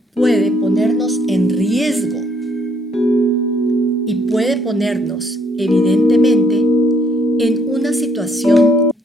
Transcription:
0.17 B3 D#4 G#4
2.93 B3 F#4 G#4
5.68 B3 D#4 A#4
8.44 B3 E4 D5

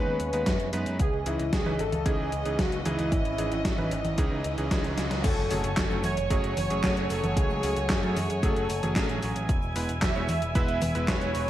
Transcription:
Already playing: G#3 B3 C#4 D#4 B4
0.07 D#2
0.20 D#2, closed hi-hat
0.33 D#2 G#3 B3 D#4 B4, closed hi-hat
0.46 F#2, kick, snare, closed hi-hat
0.60 F#2, closed hi-hat
0.73 F#2 G#3 B3 D#4 B4, closed hi-hat
0.86 F#2, closed hi-hat
0.99 C#2 E3 C#4 G#4 D#5, kick, closed hi-hat, riser
1.13 C#2
1.26 C#2 E3 C#4 D#4 E4 G#4, closed hi-hat
1.39 C#2, closed hi-hat
1.53 C#2 G#4, kick, snare, closed hi-hat
1.66 C#2 E3 C#4 D#4 B4, high conga
1.79 G#1 A4, closed hi-hat
1.92 C#2, closed hi-hat, high conga
2.06 C#2 E3 C#4 D#4 G#4, kick, closed hi-hat
2.19 C#2
2.32 C#2, closed hi-hat
2.46 C#2 E3 C#4 D#4 G#4, closed hi-hat
2.59 C#2 F#4, kick, snare, closed hi-hat
2.72 C#2, closed hi-hat
2.85 C#2 E3 C#4 D#4 E4 G#4, closed hi-hat, high conga
2.99 C#2, closed hi-hat, high conga
3.12 G#1, kick, closed hi-hat
3.25 G#1, closed hi-hat
3.38 G#1 E3 C#4 D#4 G#4, closed hi-hat
3.52 G#1, closed hi-hat
3.65 G#1, kick, snare, closed hi-hat
3.78 G#1 E3 C#4 D#4 B4, snare, high conga
3.91 G#1, closed hi-hat
4.05 G#1, closed hi-hat, high conga
4.18 C#2 E3 C#4 D#4 G#4, kick, closed hi-hat
4.32 C#2
4.44 C#2, closed hi-hat
4.58 C#2 E3 C#4 D#4 G#4, closed hi-hat
4.71 C#2 E3 C#4 D#4 G#4, kick, snare, closed hi-hat
4.84 C#2, snare, closed hi-hat
4.97 C#2, snare, closed hi-hat
5.11 C#2, snare, closed hi-hat
5.24 F#1 F#3 A3 F#4 A4 C#5 G#5, kick, closed hi-hat, crash, impact, cabasa
5.37 F#1, cabasa
5.51 F#1 F#3 A3 C#4 G#4, open hi-hat, cabasa
5.64 F#1, closed hi-hat, cabasa
5.77 F#1, kick, snare, clap, closed hi-hat, cabasa
5.91 F#1 F#3 A3 C#4 A4, cabasa
6.04 F#2 C#5, open hi-hat, high conga, cabasa
6.17 F#1, closed hi-hat, cabasa
6.30 F#1 F#3 A3 C#4 G#4 C#5, kick, closed hi-hat, cabasa
6.44 F#1, closed hi-hat, cabasa
6.57 F#1, open hi-hat, high conga, cabasa
6.70 F#1 F#3 A3 C#4 G#4, closed hi-hat, cabasa
6.83 F#1 F#3 A3 C#4 G#4, kick, snare, clap, closed hi-hat, cabasa
6.97 F#1, closed hi-hat, cabasa
7.10 F#1 A4, open hi-hat, cabasa
7.23 F#1, closed hi-hat, high conga, cabasa
7.36 C#2 G#4, kick, closed hi-hat, cabasa
7.50 C#2, cabasa
7.63 C#2 F#3 A3 C#4 G#4, open hi-hat, cabasa
7.77 C#2, closed hi-hat, cabasa
7.90 F#2 G#4, kick, snare, clap, closed hi-hat, cabasa
8.03 F#2 F#3 A3 C#4 A4, snare, cabasa
8.16 F#2, open hi-hat, high conga, cabasa
8.30 F#2, closed hi-hat, cabasa
8.43 F#1 F#3 A3 C#4 G#4 A4, kick, closed hi-hat, cabasa
8.56 F#1, closed hi-hat, cabasa
8.70 F#1, open hi-hat, cabasa
8.83 F#1 F#3 A3 C#4 G#4, closed hi-hat, high conga, cabasa
8.96 A1 F#3 A3 C#4 G#4, kick, snare, clap, closed hi-hat, cabasa
9.09 A1, closed hi-hat, cabasa
9.23 A1, open hi-hat, cabasa
9.36 A1, closed hi-hat, cabasa
9.49 E1 B3 E4, kick, closed hi-hat, cabasa
9.62 E1, cabasa
9.76 E1 G#3 B3 E4 B4, open hi-hat, cabasa
9.89 E1, closed hi-hat, cabasa
10.02 E1 E5, kick, snare, clap, closed hi-hat, cabasa
10.15 E1 G#3 B3 E4 C#5, cabasa
10.29 E2, open hi-hat, high conga, cabasa
10.42 E1, closed hi-hat, cabasa
10.55 E1 G#3 B3 E4 B4 E5, kick, closed hi-hat, cabasa
10.68 E1, closed hi-hat, cabasa
10.82 E1, open hi-hat, high conga, cabasa
10.95 E1 G#3 B3 E4 B4, closed hi-hat, cabasa
11.08 E1 G#3 B3 E4 B4 C#5, kick, snare, clap, closed hi-hat, cabasa
11.21 E1, closed hi-hat, cabasa
11.35 E1, open hi-hat, cabasa

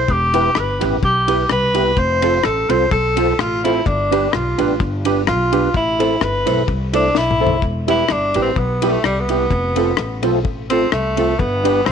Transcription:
Already playing: C5
0.08 E1 G4, kick
0.33 B3 E4 G4 B4, ride
0.55 G1 G4 B4, cross-stick
0.80 A1 B3 E4 G4 B4, ride
1.03 B1 G4, kick
1.27 B3 E4 G4 B4, ride
1.49 C2 G4 B4, cross-stick
1.74 B3 E4 G4 B4, ride
1.97 F1 C5, kick
2.22 C4 F4 A4 C5, ride
2.43 A1 A4, cross-stick
2.69 C2 C4 F4 A4 C5, ride
2.91 B1 A4, kick
3.16 C4 F4 A4 C5, ride
3.39 A1 F4, cross-stick
3.64 C4 E4 F4 A4 C5, ride
3.86 G1 D4, kick
4.11 B3 D4 G4 B4, ride
4.33 B1 F4 G4 B4, cross-stick
4.58 A1 B3 D4 G4 B4, ride
4.80 G1, kick
5.05 B3 D4 G4 B4, ride
5.27 B1 F4 G4 B4, cross-stick
5.52 B3 D4 G4 B4, ride
5.74 A1 E4, kick
5.99 A3 C4 E4 A4 C5, ride
6.21 G1 E4 A4 B4, cross-stick
6.46 B1 A3 C4 E4 A4 C5, ride
6.68 C2, kick
6.93 A3 C4 D4 E4 A4 C5, ride
7.15 B1 E4, snare
7.31 mid tom
7.40 A3 C4 E4 A4 C5
7.47 floor tom
7.62 E1, kick
7.87 G3 B3 E4 G4 B4, ride
8.09 G1 D4 E4 G4, cross-stick
8.34 A1 G3 B3 E4 G4 B4, ride
8.42 C4
8.56 B1 B3, kick
8.81 G3 B3 E4 G4 B4, ride
8.89 A3
9.03 C2 G3 E4 G4, cross-stick
9.20 B3
9.28 G3 B3 E4 G4 B4, ride
9.51 F1, kick
9.75 A3 C4 F4 A4, ride
9.97 A1 F4 A4, cross-stick
10.22 B1 A3 C4 F4 A4, ride
10.45 A1, kick
10.70 A3 C4 F4 A4, ride
10.92 C2 A3, cross-stick
11.17 A3 C4 F4 A4, ride
11.39 G1 B3, kick
11.64 B3 D4 G4 B4, ride
11.86 B1 C4 G4 B4, cross-stick

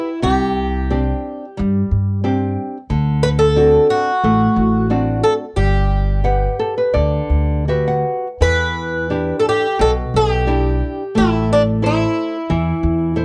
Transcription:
Already playing: E4
0.22 C2 C3 G4
0.90 C4 D4 G4
1.57 G2 G3
1.91 G2
2.24 C4 D4 G4
2.90 D2 D3
3.23 B4
3.39 A4
3.56 C4 D4 F#4
3.90 F#4
4.24 A1 A3
4.56 A1
4.90 C4 D4 F#4
5.24 A4
5.56 G1 G3 G4
6.24 G4 B4 F#5
6.59 A4
6.78 B4
6.94 D2 D3 D5
7.30 D2
7.68 F#4 G4 B4 E5
7.88 F#5
8.41 E2 E3 B4
9.10 D4 E4 G4
9.40 A4
9.49 G4
9.79 B1 B2 A4
10.14 B1 G4
10.47 D4 E4 G4
11.15 A1 A3 E4
11.53 D4
11.82 E4 A4 C5
12.50 E2 E3
12.83 E2
13.16 E4 A4 C5

